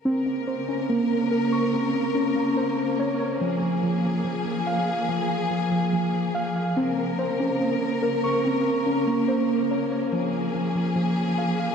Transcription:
<<
  \new Staff \with { instrumentName = "Synth keys" } { \time 4/4 \key bes \dorian \tempo 4 = 143 c'8 c'8 c''8 des'8 bes4 bes'8 des'''8 | c'8 c'8 des'8 bes8 c''4 des''8 des''8 | f8 f8 f8 f8 f8 f8 f''8 f''8 | f8 f8 f8 f8 f8 f8 f''8 f''8 |
c'8 c'8 c''8 des'8 bes4 bes'8 des'''8 | c'8 c'8 des'8 bes8 c''4 des''8 des''8 | f8 f8 f8 f8 f8 f8 f''8 f''8 | }
  \new Staff \with { instrumentName = "String section" } { \time 4/4 \key bes \dorian << { <des bes'>1~ | <des bes'>1 | <f aes'>1~ | <f aes'>1 |
<des bes'>1~ | <des bes'>1 | <f aes'>1 | } \\ { bes1~ | bes1~ | bes1~ | bes1 |
bes1~ | bes1~ | bes1 | } >> }
>>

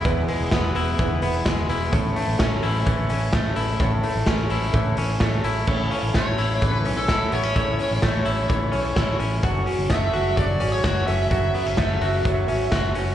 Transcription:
<<
  \new Staff \with { instrumentName = "Lead electric guitar" } { \time 4/4 \key a \major \tempo 4 = 128 r1 | r1 | r1 | r4 cis''4 b'8. a'8. cis''8~ |
cis''2.~ cis''8 r8 | r4 e''4 d''8. cis''8. e''8~ | e''2.~ e''8 r8 | }
  \new Staff \with { instrumentName = "Twelve-string acoustic guitar" } { \time 4/4 \key a \major <e gis b e' b'>8 <b e' b'>8 <gis b e' b'>8 <b e' b'>8 <e gis b e' b'>8 <b e' b'>8 <gis b e' b'>8 <b e' b'>8 | <a cis' e' a'>8 <cis' e' a'>8 <a cis' e' a'>8 <cis' e' a'>8 <a cis' e' a'>8 <cis' e' a'>8 <a cis' e' a'>8 <cis' e' a'>8 | <a cis' e' a'>8 <cis' e' a'>8 <a cis' e' a'>8 <cis' e' a'>8 <a cis' e' a'>8 <cis' e' a'>8 <a cis' e' a'>8 <e' a'>8 | <a cis' e' a'>8 <cis' e' a'>8 <a cis' e' a'>8 <cis' e' a'>8 <a cis' e' a'>8 <cis' e' a'>8 <a cis' e' a'>8 <cis' e' a'>8 |
<a cis' e' a'>8 <cis' e' a'>8 <a cis' e' a'>8 <cis' e' a'>8 <a cis' e' a'>8 <cis' e' a'>8 <a cis' e' a'>8 <cis' e' a'>8 | <fis cis' fis' a'>8 <cis' fis' a'>8 <fis cis' fis' a'>8 <cis' fis' a'>8 <fis cis' fis' a'>8 <cis' fis' a'>8 <fis cis' fis' a'>8 <cis' fis' a'>8 | <fis cis' fis' a'>8 <cis' fis' a'>8 <fis cis' fis' a'>8 <cis' fis' a'>8 <fis cis' fis' a'>8 <cis' fis' a'>8 <fis cis' fis' a'>8 <cis' fis' a'>8 | }
  \new Staff \with { instrumentName = "Clean electric guitar" } { \time 4/4 \key a \major <e, e gis b e'>8 gis8 b8 e'8 e8 b8 gis8 e'8 | a,8 a8 cis'8 e'8 e8 cis'8 a8 e'8 | a,8 a8 cis'8 e'8 e8 cis'8 a8 e'8 | <a, e'>8 cis'8 a8 e'8 e8 cis'8 e'8 b16 cis'16 |
<a, e'>8 cis'8 a8 e'8 e8 cis'8 e'8 cis'8 | <fis, fis'>8 cis'8 a8 fis'8 fis8 cis'8 fis'8 cis'8 | <fis, fis'>8 b16 cis'16 a8 fis'8 fis8 cis'8 fis'8 cis'8 | }
  \new Staff \with { instrumentName = "Fingered electric bass" } { \clef bass \time 4/4 \key a \major e,,8 r16 e,,16 e,,8 e,,8 e,,8 e,,8 e,,8 e,,8 | a,,8 r16 a,,16 a,,8 a,,8 a,,8 a,,8 a,,8 a,,8 | a,,8 r16 a,,16 a,,8 a,,8 a,,8 a,,8 a,,8 a,,8 | a,,8 r16 a,,16 a,,8 a,,8 a,,8 b,,8 a,,8 a,,8 |
a,,8 r16 a,,16 a,,8 a,,8 a,,8 b,,8 a,,8 a,,8 | fis,,8 r16 fis,,16 fis,,8 fis,,8 fis,,8 gis,,8 fis,,8 fis,,8 | fis,,8 r16 fis,,16 fis,,8 fis,,8 fis,,8 gis,,8 fis,,8 fis,,8 | }
  \new DrumStaff \with { instrumentName = "Drums" } \drummode { \time 4/4 <hh bd>8 hho8 <hh bd sn>8 hho8 <hh bd>8 hho8 <hh bd sn>8 hho8 | <hh bd>8 hho8 <hh bd sn>8 hho8 <hh bd>8 hho8 <hh bd sn>8 hho8 | <hh bd>8 hho8 <hh bd sn>8 hho8 <hh bd>8 hho8 <hh bd sn>8 hho8 | <cymc bd>8 hho8 <hh bd sn>8 hho8 <hh bd>8 hho8 <hh bd sn>8 hho8 |
<hh bd>8 hho8 <hh bd sn>8 hho8 <hh bd>8 hho8 <hh bd sn>8 hho8 | <hh bd>8 hho8 <hh bd sn>8 hho8 <hh bd>8 hho8 <hh bd sn>8 hho8 | <hh bd>8 hho8 <hh bd sn>8 hho8 <hh bd>8 hho8 <hh bd sn>8 hho8 | }
>>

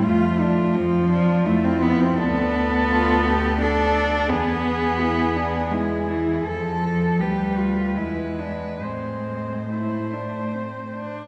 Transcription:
<<
  \new Staff \with { instrumentName = "Cello" } { \time 3/4 \key a \minor \tempo 4 = 83 f'8 f'4 f'4 f'8 | a'2 a'4 | gis'2 gis'4 | a'4 b'4 b'4 |
c''4 c''4.~ c''16 r16 | }
  \new Staff \with { instrumentName = "Cello" } { \time 3/4 \key a \minor f'8 d'8 c'8 d'8 e'4 | d'4 f'8 g'8 a'4 | gis'4 e'8 d'8 e'4 | a'4 g'8 f'8 e'8 d'8 |
c'4 e'8 d'8 c'8 d'8 | }
  \new Staff \with { instrumentName = "Cello" } { \time 3/4 \key a \minor a4 f4 a16 c'16 b16 c'16 | b2 d'4 | b2 gis8 e8 | f4 g4 gis4 |
gis4 a4. r8 | }
  \new Staff \with { instrumentName = "Cello" } { \clef bass \time 3/4 \key a \minor f,4 f,4 f,4 | d,2. | e,2. | f,4 d,4 e,4 |
a,2~ a,8. r16 | }
>>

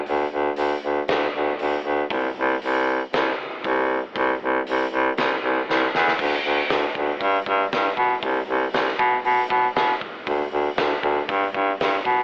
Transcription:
<<
  \new Staff \with { instrumentName = "Baritone saxophone" } { \clef bass \time 4/4 \key g \major \tempo 4 = 118 d,8 d,8 d,8 d,8 d,8 d,8 d,8 d,8 | c,8 c,8 c,4 c,8 r8 c,4 | c,8 c,8 c,8 c,8 c,8 c,8 c,8 e,8 | d,8 d,8 d,8 d,8 g,8 g,8 g,8 b,8 |
c,8 c,8 c,8 b,8 b,8 b,8 b,8 r8 | d,8 d,8 d,8 d,8 g,8 g,8 g,8 b,8 | }
  \new DrumStaff \with { instrumentName = "Drums" } \drummode { \time 4/4 hho4 hho4 <hho sn>4 hho4 | <hho bd>4 hho4 <hho sn>4 <hho bd>4 | <hho bd>4 hho4 <hho sn>4 sn8 sn16 sn16 | <cymc bd>4 <hho sn>8 bd8 <hho bd>8 bd8 <hho sn>8 bd8 |
<hho bd>4 <hho sn>16 sn16 bd8 hho8 bd8 <hho sn>8 bd8 | <hho bd>4 <hho sn>8 bd8 <hho bd>8 bd8 <hho sn>8 bd8 | }
>>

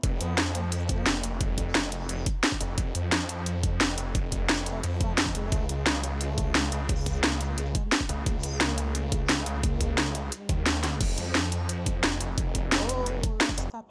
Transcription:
<<
  \new Staff \with { instrumentName = "Detuned saw bass" } { \clef bass \time 4/4 \key des \lydian \tempo 4 = 175 f,,8 f,2~ f,8 f,,8 f,,8~ | f,,4 f,,4 f,,8 r4 f,,8 | f,,8 f,2~ f,8 f,,8 f,,8~ | f,,4 f,,4 f,4. f,,8 |
des,8 des,2~ des,8 des,8 des,8~ | des,4 des,4 des,8 r4 des,8 | des,8 des,2~ des,8 des,8 des,8~ | des,4 des,4 r8 ees,4. |
f,,8 f,2~ f,8 f,,8 f,,8~ | f,,4 f,,4 f,,8 r4 f,,8 | }
  \new DrumStaff \with { instrumentName = "Drums" } \drummode { \time 4/4 <hh bd>8 hh8 <hh sn>8 hh8 hh8 <hh bd>8 <hh sn>8 hh8 | <hh bd>8 <hh bd>8 <hh sn>8 hh8 hh8 <hh bd>8 <hh sn>16 bd16 hh8 | <hh bd>8 hh8 <hh sn>8 hh8 hh8 <hh bd>8 <hh sn>8 hh8 | <hh bd>8 <hh bd>8 <hh sn>8 hh8 hh8 <hh bd>8 <hh sn>16 bd16 hh8 |
<hh bd>8 hh8 <hh sn>8 hh8 hh8 <hh bd>8 <hh sn>8 hh8 | <hh bd>8 <hh bd>8 <hh sn>8 hh8 hh8 <hh bd>8 <hh sn>16 bd16 hh8 | <hh bd>8 hh8 <hh sn>8 hh8 hh8 <hh bd>8 <hh sn>8 hh8 | <hh bd>8 <hh bd>8 <hh sn>8 hh8 hh8 <hh bd>8 <hh sn>8 <hh sn>8 |
<cymc hh bd>8 hh8 <hh sn>8 hh8 hh8 <hh bd>8 <hh sn>8 hh8 | <hh bd>8 <hh bd>8 <hh sn>8 hh8 hh8 <hh bd>8 <hh sn>16 bd16 hh8 | }
>>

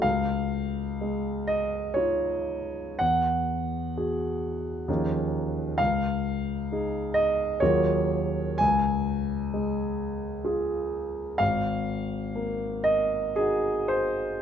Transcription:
\new Staff \with { instrumentName = "Grand piano" } { \time 3/4 \key des \major \tempo 4 = 63 << { f''4. ees''8 des''4 | fis''2. | f''4. ees''8 des''4 | aes''2. |
f''4. ees''8 aes'8 c''8 | } \\ { des,4 aes4 <ees' f'>4 | e,4 <fis' gis'>4 <ees, f des' ees' aes'>4 | des,4 <ees' aes'>4 <ees, ges bes f' aes'>4 | des,4 aes4 <f' aes'>4 |
aes,,4 bes4 <ees' ges'>4 | } >> }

